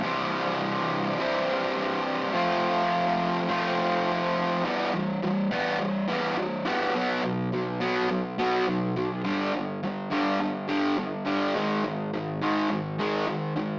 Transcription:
\new Staff \with { instrumentName = "Distorted electric guitar" } { \clef bass \time 4/4 \key e \minor \tempo 4 = 104 <c e g c' e'>2 <c e g c' e'>2 | <f a c' f'>2 <f a c' f'>2 | <e g b>8 <e g>8 <e g>8 <e g b>8 <e g>8 <e g b>8 <e g>8 <e g b>8 | <b, fis b>8 <b, fis>8 <b, fis>8 <b, fis b>8 <b, fis>8 <b, fis b>8 <b, fis>8 <b, fis>8 |
<g, d g>8 <g, d>8 <g, d>8 <g, d g>8 <g, d>8 <g, d g>8 <g, d>8 <g, d g>8 | <gis, dis gis>8 <gis, dis>8 <gis, dis>8 <gis, dis gis>8 <gis, dis>8 <gis, dis gis>8 <gis, dis>8 <gis, dis>8 | }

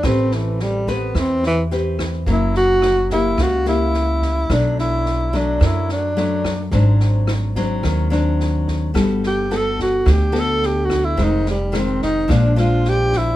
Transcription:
<<
  \new Staff \with { instrumentName = "Tenor saxophone" } { \time 4/4 \key g \major \tempo 4 = 108 c'8 e8 g8 b8 c'8 e8 r4 | e'8 fis'4 e'8 fis'8 e'4. | d'8 e'4 d'8 e'8 d'4. | r1 |
r8 g'8 a'8 fis'8 g'8 a'8 \tuplet 3/2 { g'8 fis'8 e'8 } | ees'8 g8 c'8 ees'8 d'8 f'8 g'8 e'8 | }
  \new Staff \with { instrumentName = "Nylon-string guitar" } { \time 4/4 \key g \major << { <c' g' b'>4. <c' g' b'>4. <c' g' b'>4 | <ais e'>4. <ais e' g'>4 <ais e' g'>4. | <fis a d'>4. <fis a d'>4. <fis a d'>8 r8 | <ges c' d'>4. <ges c' d'>4 <ges c' d'>4. |
<b fis' a'>4 <b fis' a'>4 r8 <b fis' a'>4. | <ees aes c'>8 r8 <ees aes c'>4 <f aes d'>8 <f aes d'>4. | } \\ { a2 e2 | fis2 cis2 | b,2 fis,2 | aes,2 ees2 |
g2 d2 | f,2 bes,2 | } >> }
  \new Staff \with { instrumentName = "Upright bass" } { \clef bass \time 4/4 \key g \major a,,2 e,2 | fis,,2 cis,2 | b,,2 fis,2 | aes,,2 ees,2 |
g,,2 d,2 | f,,2 bes,,2 | }
  \new DrumStaff \with { instrumentName = "Drums" } \drummode { \time 4/4 <bd ss sn>8 sn8 sn8 <bd sn>8 <bd ss sn>8 sn8 sn8 <bd ss sn>8 | <bd sn>8 sn8 <ss sn>8 <bd sn>8 <bd ss sn>8 sn8 sn8 <bd sn>8 | <bd ss sn>8 sn8 sn8 <bd sn>8 <bd ss sn>8 sn8 sn8 <bd ss sn>8 | <bd sn>8 sn8 <ss sn>8 <bd sn>8 <bd ss sn>8 sn8 sn8 <bd sn>8 |
<bd ss sn>8 sn8 sn8 <bd sn>8 <bd ss sn>8 sn8 sn8 <bd ss sn>8 | <bd sn>8 sn8 <ss sn>8 <bd sn>8 <bd ss sn>8 sn8 sn8 <bd sn>8 | }
>>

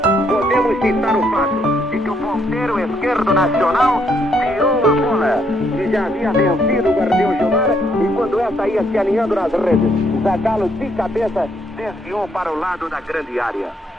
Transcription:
\new Staff \with { instrumentName = "Grand piano" } { \time 6/8 \key d \major \tempo 4. = 73 << { <e'' e'''>8 d'''16 cis'''16 <b' b''>8 <g' g''>8 a''16 b''16 <cis'' cis'''>8 | <d'' d'''>2~ <d'' d'''>8 r8 | d''8 e''8 fis''8 g''8 fis''16 e''16 d''8 | a'2. |
cis''8 d''8 e''8 fis''8 e''16 d''16 cis''8 | g'2. | <d, a, fis a d'>2.~ | <d, a, fis a d'>2. | } \\ { g16 d'16 b16 g'16 d'16 b16 a16 cis'16 a16 e'16 cis'16 a16 | d16 d'16 a16 fis'16 d'16 a16 d16 d'16 a16 fis'16 d'16 a16 | d16 d'16 b16 g'16 d'16 b16 d16 d'16 b16 g'16 d'16 b16 | d16 cis'16 a16 g'16 cis'16 a16 d16 cis'16 a16 g'16 cis'16 a16 |
d16 d'16 a16 fis'16 d'16 a16 fis16 d'16 a16 a'16 d'16 a16 | g16 d'16 b16 g'16 d'16 b16 a16 cis'16 a16 e'16 cis'16 a16 | r2. | r2. | } >> }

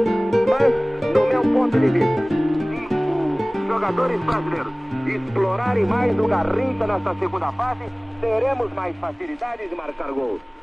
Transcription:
\new Staff \with { instrumentName = "Nylon-string guitar" } { \time 3/4 \key g \minor \tempo 4 = 86 << { <f' a'>8 <g' bes'>16 <a' c''>16 <g' bes'>8. <bes' d''>16 <a' c''>16 <ees' g'>16 <bes d'>8 | <c' ees'>16 <d' f'>16 <f' a'>16 <ees' g'>16 <d' f'>8 <ees' g'>16 <d' f'>16 <d' fis'>8. <fis' a'>16 | <d' g'>2~ <d' g'>8 r8 | <g, bes d' g' bes'>2.~ |
<g, bes d' g' bes'>2. | } \\ { g4 d2 | c4 ees4 d4 | g8 f8 ees8 d8 c8 bes,8 | r2. |
r2. | } >> }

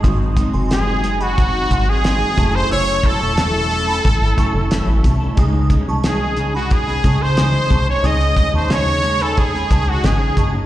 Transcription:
<<
  \new Staff \with { instrumentName = "Synth bell" } { \time 4/4 \key cis \minor \tempo 4 = 90 <bis'' dis'''>8 r16 <gis'' bis''>16 <gis'' bis''>16 r8 <gis'' b''>8 r16 <gis'' bis''>16 r16 <bis'' dis'''>16 r16 <a'' cis'''>16 r16 | <cis''' e'''>8 r16 <a'' cis'''>16 <a'' cis'''>16 r8 <gis'' b''>8 r16 <a'' cis'''>16 r16 <cis''' e'''>16 r16 <a'' cis'''>16 r16 | <gis'' dis'''>8 r16 <a'' cis'''>16 <gis'' cis'''>16 r8 <gis'' b''>8 r16 <a'' cis'''>16 r16 <gis'' dis'''>16 r16 <a'' cis'''>16 r16 | <gis'' dis'''>8 r16 <a'' cis'''>16 <gis'' cis'''>16 r8 <gis'' b''>8 r16 <a'' cis'''>16 r16 <gis'' dis'''>16 r16 <a'' cis'''>16 r16 | }
  \new Staff \with { instrumentName = "Trumpet" } { \time 4/4 \key cis \minor r4 gis'8. fis'4 gis'4 bis'16 | cis''8 a'2. r8 | r4 gis'8. fis'16 gis'8. bis'4 cis''16 | dis''8. bis'16 cis''8. a'16 gis'8. fis'16 gis'8. r16 | }
  \new Staff \with { instrumentName = "Synth keys" } { \time 4/4 \key cis \minor <gis bis dis' fis'>2.~ <gis bis dis' fis'>8 <a cis' e' gis''>8~ | <a cis' e' gis''>2~ <a cis' e' gis''>8 <a cis' e' gis''>4. | <gis cis' dis' gis'>1 | <gis cis' dis' gis'>1 | }
  \new Staff \with { instrumentName = "Clean electric guitar" } { \time 4/4 \key cis \minor <gis, fis bis dis'>8 <gis, fis bis dis'>16 <fis bis dis'>16 <gis, fis bis dis'>8 <gis, fis bis dis'>16 <fis bis dis'>8 <fis bis dis'>16 <gis, fis bis dis'>16 <fis bis dis'>16 <gis, fis bis dis'>8 <fis cis' e' a'>8~ | <fis cis' e' a'>8 <fis cis' e' a'>16 <cis' e' a'>16 <fis cis' e' a'>8 <fis cis' e' a'>16 <cis' e' a'>8 <cis' e' a'>16 <fis cis' e' a'>16 <cis' e' a'>16 <fis cis' e' a'>8. <cis' e' a'>16 | <cis gis cis' dis'>8 <cis gis cis' dis'>16 <gis cis' dis'>16 <gis cis' dis'>8 <cis gis cis' dis'>16 <gis cis' dis'>8 <gis cis' dis'>16 <cis gis cis' dis'>16 <gis cis' dis'>16 <cis gis cis' dis'>8. <gis cis' dis'>16 | <cis gis cis' dis'>8 <cis gis cis' dis'>16 <gis cis' dis'>16 <cis gis cis' dis'>8 <cis gis cis' dis'>16 <gis cis' dis'>8 <gis cis' dis'>16 <cis gis cis' dis'>16 <gis cis' dis'>16 <cis gis cis' dis'>8. <gis cis' dis'>16 | }
  \new Staff \with { instrumentName = "Analog synth bass" } { \clef bass \time 4/4 \key cis \minor gis,,8. fis,,4.~ fis,,16 gis,,4 fis,,8 | fis,,8. e,,4~ e,,16 a,,16 gis,,16 r16 fis,,8 a,,16 bis,,8 | cis,8. bis,,4.~ bis,,16 cis,4 bis,,8 | cis,8. dis,4.~ dis,16 cis,8 gis,,8 g,,8 | }
  \new DrumStaff \with { instrumentName = "Drums" } \drummode { \time 4/4 <hh bd>8 <hh bd>8 <hh sn>8 hh16 hh16 <hh bd>8 <hh bd>8 <hh sn>8 <hh bd>8 | hh16 hh16 <hh bd>8 <hh sn>8 hh8 <hh bd>8 <hh bd>8 <hh sn>8 <hh bd>8 | <hh bd>8 <hh bd>8 <hh sn>8 hh8 <hh bd>16 sn16 <hh bd>8 <hh sn>8 <hh bd>8 | hh16 hh16 <hh bd>8 <hh sn>8 hh16 hh16 <hh bd>16 sn16 <hh bd>8 <hh sn>8 <hh bd>8 | }
>>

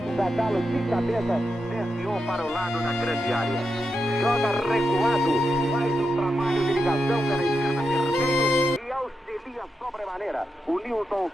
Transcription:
<<
  \new Staff \with { instrumentName = "Violin" } { \time 3/4 \key bes \minor \tempo 4 = 85 des''4 des''4. ees''8 | f''4. ges''8 aes''4 | bes''2 r8 ges''8 | aes''4. bes''8 c'''4 | }
  \new Staff \with { instrumentName = "Violin" } { \time 3/4 \key bes \minor c'4 bes4 r8 ees'8 | f'4. ges'8 aes'4 | bes'2 r8 ges'8 | aes'4. bes'8 c''4 | }
  \new Staff \with { instrumentName = "Viola" } { \time 3/4 \key bes \minor f2~ f8 r8 | r8 des'4 des'4 des'8 | f'8 f'4 f'4 f'8 | r8 f'4 f'4 f'8 | }
  \new Staff \with { instrumentName = "Cello" } { \clef bass \time 3/4 \key bes \minor bes,2~ bes,8 r8 | bes,4 bes,4 bes,4 | des4 des4 des4 | des4 des4 des4 | }
>>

